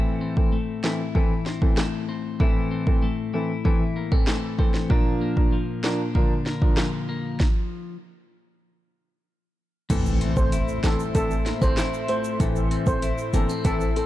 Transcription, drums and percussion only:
0.37 kick
0.84 snare, clap
1.15 kick
1.46 snare
1.62 kick
1.77 cross-stick, snare, clap
2.40 kick
2.87 kick
3.65 kick
4.12 kick
4.27 cross-stick, snare, clap
4.59 kick
4.74 snare
4.90 kick
5.37 kick
5.84 snare, clap
6.15 kick
6.46 snare
6.62 kick
6.77 cross-stick, snare, clap
7.40 kick, snare
9.90 kick, closed hi-hat, crash, shaker
10.06 shaker
10.21 closed hi-hat
10.37 kick, shaker
10.52 closed hi-hat, shaker
10.68 shaker
10.84 snare, clap, closed hi-hat, shaker
11.00 shaker
11.15 kick, closed hi-hat, shaker
11.31 shaker
11.46 snare, closed hi-hat
11.62 kick, shaker
11.77 cross-stick, snare, clap, closed hi-hat, shaker
11.94 shaker
12.08 closed hi-hat
12.24 shaker
12.40 kick, closed hi-hat, shaker
12.56 shaker
12.71 closed hi-hat
12.86 kick, shaker
13.02 closed hi-hat, shaker
13.18 shaker
13.33 closed hi-hat, shaker
13.49 shaker
13.65 kick, closed hi-hat, shaker
13.80 shaker
13.96 closed hi-hat

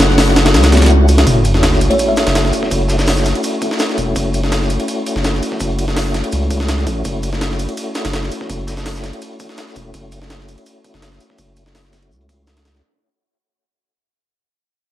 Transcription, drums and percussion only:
0.10 snare
0.18 snare, open hi-hat, shaker
0.28 snare
0.36 snare, ride, shaker
0.46 snare, ride, shaker
0.54 snare, ride, shaker
0.63 snare, ride, shaker
0.72 snare, ride, shaker
0.77 snare, ride
0.82 snare, ride
0.86 snare, ride, shaker
1.08 ride, shaker
1.18 snare, ride
1.27 kick, ride, shaker
1.45 ride, shaker
1.54 snare
1.62 snare, ride, shaker
1.72 snare, closed hi-hat
1.81 ride, shaker
1.91 ride
1.99 ride, shaker
2.16 snare, ride, shaker
2.27 snare, ride
2.35 snare, ride, shaker
2.45 snare
2.53 ride, shaker
2.63 kick, snare
2.71 kick, ride, shaker
2.81 closed hi-hat
2.88 snare, ride, shaker
2.98 snare, shaker
3.06 snare, open hi-hat, shaker
3.17 snare, shaker
3.25 snare, ride, shaker
3.35 ride
3.43 ride, shaker
3.53 closed hi-hat
3.61 kick, ride, shaker
3.71 snare
3.79 snare, ride, shaker
3.89 snare
3.98 kick, ride, shaker
4.16 kick, ride, shaker
4.34 ride, shaker
4.44 snare
4.52 snare, ride, shaker
4.62 snare, closed hi-hat
4.70 ride, shaker
4.80 ride
4.88 ride, shaker
5.06 ride, shaker
5.16 snare
5.24 snare, ride, shaker
5.34 snare
5.43 ride, shaker
5.51 kick, snare
5.60 kick, ride, shaker
5.70 closed hi-hat
5.79 ride
5.88 snare
5.96 snare, open hi-hat, shaker
6.06 snare
6.14 snare, ride, shaker
6.24 ride
6.32 ride, shaker
6.42 closed hi-hat
6.51 kick, ride, shaker
6.60 snare
6.68 snare, ride, shaker
6.78 snare
6.87 kick, ride, shaker
7.05 kick, ride, shaker
7.23 ride, shaker
7.33 snare
7.41 snare, ride, shaker
7.51 snare, closed hi-hat
7.59 ride, shaker
7.69 ride
7.77 ride, shaker
7.95 snare, ride, shaker
8.05 snare, ride
8.13 snare, ride, shaker
8.23 snare
8.31 ride, shaker
8.41 kick, snare
8.50 kick, ride, shaker
8.59 closed hi-hat
8.67 snare, ride, shaker
8.77 snare, shaker
8.85 snare, open hi-hat, shaker
8.94 snare, shaker
9.04 snare, ride, shaker
9.13 ride
9.22 ride, shaker
9.31 closed hi-hat
9.40 kick, ride, shaker
9.49 snare
9.57 snare, ride, shaker
9.68 snare
9.75 kick, ride, shaker
9.94 kick, ride, shaker
10.12 ride, shaker
10.22 snare
10.30 snare, ride, shaker
10.40 snare, closed hi-hat
10.48 ride, shaker
10.58 ride
10.66 ride, shaker
10.84 kick, ride, shaker
10.94 snare
11.02 snare, ride, shaker
11.12 snare
11.20 ride, shaker
11.30 kick, snare
11.38 kick, ride, shaker
11.48 closed hi-hat
11.56 ride, shaker
11.66 snare
11.75 snare, open hi-hat, shaker
11.84 snare
11.93 snare, ride, shaker
12.02 ride
12.12 shaker
12.21 closed hi-hat
12.29 kick, ride, shaker
12.47 snare, ride, shaker
12.57 snare, ride
12.65 snare, ride, shaker
12.75 snare

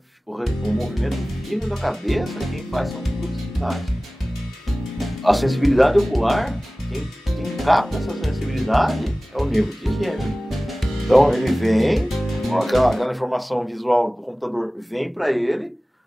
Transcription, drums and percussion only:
0.46 kick, ride
0.65 ride
0.80 hi-hat pedal
0.97 kick, ride
1.11 snare, ride
1.29 snare, ride
1.44 hi-hat pedal
1.62 ride
1.76 ride
1.94 ride
2.08 kick, hi-hat pedal
2.26 snare, ride
2.40 snare, ride
2.58 ride
2.73 hi-hat pedal
2.91 ride
3.05 kick, ride
3.23 ride
3.38 hi-hat pedal
3.55 kick, ride
3.70 snare, ride
3.88 kick, ride
4.03 snare, hi-hat pedal
4.21 kick, ride
4.36 ride
4.53 ride
4.67 kick, hi-hat pedal
4.86 ride
5.00 snare, ride
5.18 ride
5.32 hi-hat pedal
5.51 ride
5.65 kick, ride
5.82 ride
5.98 snare, hi-hat pedal
6.15 kick, ride
6.30 snare, ride
6.47 ride
6.62 snare, hi-hat pedal
6.80 ride
6.95 ride
7.12 ride
7.27 kick, hi-hat pedal
7.45 snare, ride
7.59 snare, ride
7.76 ride
7.91 hi-hat pedal
8.09 ride
8.24 kick, ride
8.41 ride
8.56 snare, hi-hat pedal
8.74 kick, ride
8.88 snare, ride
9.06 kick, ride
9.21 hi-hat pedal
9.39 kick, ride
9.54 ride
9.72 ride
9.86 kick, hi-hat pedal
10.03 ride
10.19 snare
10.51 snare, hi-hat pedal
10.68 snare
10.82 kick, crash
11.00 ride
11.14 hi-hat pedal
11.33 snare, ride
11.47 snare, hi-hat pedal, ride
11.65 ride
11.79 hi-hat pedal
11.96 kick, ride
12.11 hi-hat pedal, ride
12.29 snare, ride
12.43 snare, hi-hat pedal
12.61 snare, ride
12.75 snare, hi-hat pedal, ride
12.92 ride

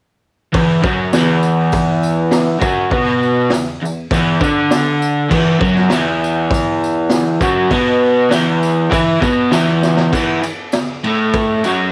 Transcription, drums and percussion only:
0.54 kick, open hi-hat, tambourine
0.84 kick, tambourine
1.13 snare, open hi-hat, tambourine
1.43 tambourine
1.72 kick, open hi-hat, tambourine
2.03 tambourine
2.31 snare, open hi-hat, tambourine
2.62 kick, tambourine
2.91 kick, open hi-hat, tambourine
3.23 tambourine
3.50 snare, open hi-hat, tambourine
3.85 tambourine
4.11 kick, open hi-hat, tambourine
4.41 kick, tambourine
4.71 snare, open hi-hat, tambourine
5.02 tambourine
5.31 kick, crash, tambourine
5.61 kick, tambourine
5.75 snare
5.89 snare, open hi-hat, tambourine
6.24 tambourine
6.50 kick, open hi-hat, tambourine
6.84 tambourine
7.09 snare, open hi-hat, tambourine
7.41 kick, tambourine
7.70 kick, open hi-hat, tambourine
8.31 snare, open hi-hat, tambourine
8.63 tambourine
8.92 kick, open hi-hat, tambourine
9.22 kick, tambourine
9.52 snare, open hi-hat, tambourine
9.67 snare
9.83 snare, tambourine
9.97 snare
10.13 kick, crash, tambourine
10.43 ride, tambourine
10.72 snare, ride, tambourine
11.04 ride
11.33 kick, ride, tambourine
11.64 ride, tambourine

